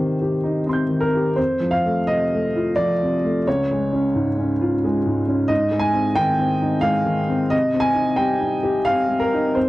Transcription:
Already playing: C3 D#3 C4 G4 C5
0.21 G4
0.44 D#4
0.66 C4 D#5 C6
0.73 G6
0.89 D#3
1.00 A#4
1.15 G4
1.36 F2 C5
1.60 F3
1.71 F5
1.85 A3
2.07 C3 D#5
2.33 A3
2.56 F4
2.76 F3 D5
3.03 C3
3.24 A3
3.47 C#2 C#5
3.71 G#3
3.92 C#4
4.15 G#2
4.38 C#4
4.61 F4
4.84 G#3
5.06 G#2
5.28 C#4
5.48 G#2 D#5
5.71 G#3
5.79 G#5
5.93 C4
6.15 D#3 G5
6.39 C4
6.62 D#4
6.81 G#3 F5
7.06 D#3
7.29 C4
7.50 C3 D#5
7.74 C4
7.80 G#5
7.95 D#4
8.16 G3 G5
8.40 D#4
8.63 G4
8.85 C4 F5
9.09 G3
9.20 A#4
9.33 D#4
9.55 F2 C5

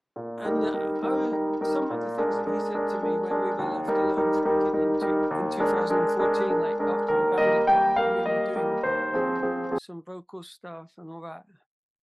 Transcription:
0.16 A#2
0.45 G3 D#4 A#4
0.74 G3 D#4 A#4
1.03 G3 D#4 A#4
1.32 G3 D#4 A#4
1.61 G3 D#4 A#4
1.90 A#2
2.18 G#3 D4 A#4
2.46 G#3 D4 A#4
2.74 G#3 D4 A#4
3.03 G#3 D4 A#4
3.30 G#3 D4 A#4
3.59 D#2
3.88 G3 D#4 A#4
4.17 G3 D#4 A#4
4.45 G3 D#4 A#4
4.73 G3 D#4 A#4
5.02 G3 D#4 A#4
5.31 D#2
5.60 G#3 D4 A#4
5.90 G#3 D4 A#4
6.19 G#3 D4 A#4
6.49 G#3 D4 A#4
6.79 G#3 D4 A#4
7.08 D#2 A#4
7.38 G3 A#3 A#4 D#5
7.67 G3 A#3 A#4 G5
7.96 G3 A#3 A#4 F5
8.26 G3 A#3 A#4 D#5
8.56 G3 A#3 A#4
8.83 D#2 C5
9.14 F3 C4 G#4
9.42 F3 C4 G#4
9.71 F3 C4 G#4

